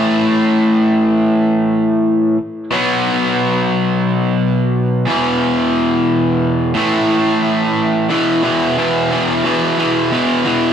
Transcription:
\new Staff \with { instrumentName = "Overdriven electric guitar" } { \clef bass \time 4/4 \key e \mixolydian \tempo 4 = 89 <a, e a>2.~ <a, e a>8 r8 | <b, fis b>2.~ <b, fis b>8 <e, b, e>8~ | <e, b, e>2 <a, e a>2 | <e, b, e>8 <e, b, e>8 <e, b, e>8 <e, b, e>8 <e, b, e>8 <e, b, e>8 <e, b, e>8 <e, b, e>8 | }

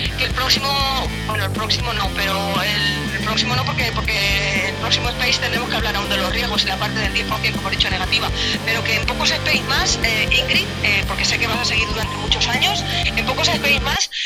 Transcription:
<<
  \new Staff \with { instrumentName = "Lead electric guitar" } { \time 4/4 \key g \minor \tempo 4 = 120 r1 | r1 | r4 <a' d''>8 <a' d''>8 <g' c''>8 <g' c''>8 <f' bes'>8 <f' bes'>8 | c''4 r2. |
r4 <a' d''>8 <a' d''>8 <g' c''>8 <g' c''>8 <f' bes'>8 <f' bes'>8 | c''4 r2 c'''16 d'''16 c'''16 bes''16 | c'''16 bes''16 g''16 bes''16 g''16 f''16 g''16 f''16 d''8 bes'4. | }
  \new Staff \with { instrumentName = "Distorted electric guitar" } { \clef bass \time 4/4 \key g \minor g,8 f,8 g,8 bes,8 a,8 g,8 g,8 c8 | f4 d4 c8 d8 ees8 c8 | <g, d g>8 <g, d g>8 <g, d g>8 <g, d g>8 <g, d g>8 <g, d g>8 <g, d g>8 <c g c'>8 | <c g c'>8 <c g c'>8 <c g c'>8 <c g c'>8 <c g c'>8 <c g c'>8 <c g c'>8 <c g c'>8 |
<g, d g>8 <g, d g>8 <g, d g>8 <g, d g>8 <g, d g>8 <g, d g>8 <g, d g>8 <g, d g>8 | <f, c f>8 <f, c f>8 <f, c f>8 <f, c f>8 <f, c f>8 <f, c f>8 <f, c f>8 <f, c f>8 | <g, d g>8 <g, d g>8 <g, d g>8 <g, d g>8 <g, d g>8 <g, d g>8 <g, d g>8 <c g c'>8 | }
  \new Staff \with { instrumentName = "Picked electric bass" } { \clef bass \time 4/4 \key g \minor g,,8 f,,8 g,,8 bes,,8 a,,8 g,,8 g,,8 c,8 | f,4 d,4 c,8 d,8 ees,8 c,8 | g,,4 g,,8 g,,8 d,8 g,,8 d,8 c,8 | c,4 c,8 c,8 g,8 c,8 fis,,4 |
g,,4 g,,8 g,,8 d,8 g,,8 g,,4 | f,,4 f,,8 f,,8 c,8 f,,8 fis,,4 | g,,4 g,,8 g,,8 d,8 g,,8 d,8 c,8 | }
  \new DrumStaff \with { instrumentName = "Drums" } \drummode { \time 4/4 <hho bd>8 <hho bd>8 <hho sn>8 <hho bd>8 <hho bd>8 hho8 <hho sn>8 <hho bd>8 | <hho bd>8 hho8 <hho sn>8 hho8 sn16 sn8 tommh16 toml8 tomfh16 tomfh16 | <cymc bd>8 bd8 <hho sn>4 <hho bd>4 <hho sn>8 bd8 | hho8 bd8 <hho sn>4 <hho bd>4 <hho sn>8 bd16 bd16 |
<hho bd>8 bd8 <hho sn>4 <hho bd>4 <hho sn>8 bd16 bd16 | <hho bd>8 bd8 <hho sn>4 <hho bd>4 <hho sn>8 bd16 bd16 | <cymc bd>8 bd8 <hho sn>4 <hho bd>4 <hho sn>8 bd8 | }
>>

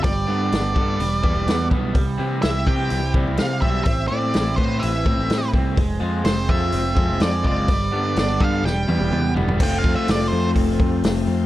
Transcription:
<<
  \new Staff \with { instrumentName = "Lead electric guitar" } { \time 4/4 \key f \lydian \tempo 4 = 126 d''2.~ d''8 r8 | r4 e''8 g''4 r8 f''8 e''8 | e''8 d''4 c''8 e''4. r8 | r4 c''8 e''4. d''8 d''8~ |
d''4 d''8 f''8 g''4. r8 | \tuplet 3/2 { g''8 f''8 e''8 d''8 c''8. r16 } r2 | }
  \new Staff \with { instrumentName = "Tonewheel organ" } { \time 4/4 \key f \lydian r1 | r1 | r1 | r1 |
r1 | <a' c'' f'' c'''>1 | }
  \new Staff \with { instrumentName = "Overdriven electric guitar" } { \time 4/4 \key f \lydian g8 b8 d'8 a'8 g8 g8 b8 g8 | g8 c'8 e'8 g'8 e'8 g8 c'8 g8 | c'8 c'8 e'8 b'8 e'8 c'8 c'8 c'8 | aes8 aes8 c'8 f'8 c'8 aes8 aes8 aes8 |
g8 b8 d'8 a'8 g8 g8 b8 g8 | <a c' f'>1 | }
  \new Staff \with { instrumentName = "Overdriven electric guitar" } { \time 4/4 \key f \lydian r8 <d g b d'>8 r8 <d g b d'>8 r8 <e g b e'>8 r8 <e g b e'>8 | r8 <e g c' e'>8 r8 <e g c' e'>8 r8 <e g c' e'>8 r8 <e g c' e'>8 | r8 <e a c' e'>8 r8 <e a c' e'>8 r8 <e a c' e'>8 r8 <e a c' e'>8 | r8 <f aes c' f'>8 r8 <f aes c' f'>8 r8 <f aes c' f'>8 r8 <f aes c' f'>8 |
r8 <d g b d'>8 r8 <d g b d'>8 r8 <e g b e'>8 r8 <e g b e'>8 | <f a c' f'>1 | }
  \new Staff \with { instrumentName = "Picked electric bass" } { \clef bass \time 4/4 \key f \lydian g,,8 g,8 g,,8 g,8 e,,8 e,16 e,,16 e,8 b,,8 | c,8 c8 c,8 c8 c,8 c16 c,16 c8 b,,8 | a,,8 a,8 a,,8 a,8 a,,8 a,16 a,,16 a,8 c,8 | f,,8 f,8 f,,8 f,8 f,,8 f,16 f,,16 f,8 fis,,8 |
g,,8 g,8 g,,8 g,8 e,,8 e,16 e,,16 e,8 e,,8 | f,,8 f,16 r16 f,,8 f,8 f,,8 f,8 f,,8 f,8 | }
  \new DrumStaff \with { instrumentName = "Drums" } \drummode { \time 4/4 <hho bd>4 <hho sn>8 bd8 hho8 bd8 <hho sn>8 bd8 | <hho bd>4 <hho sn>8 bd8 hho8 bd8 <hho sn>8 bd8 | <hho bd>4 <hho sn>8 bd8 hho8 bd8 <hho sn>8 bd8 | <hho bd>4 <hho sn>8 bd8 hho8 bd8 <hho sn>8 bd8 |
<hho bd>4 <hho sn>8 bd8 sn8 tommh16 tommh16 toml8 tomfh16 tomfh16 | <cymc bd>8 bd8 <hho sn>4 <hho bd>8 bd8 <hho sn>4 | }
>>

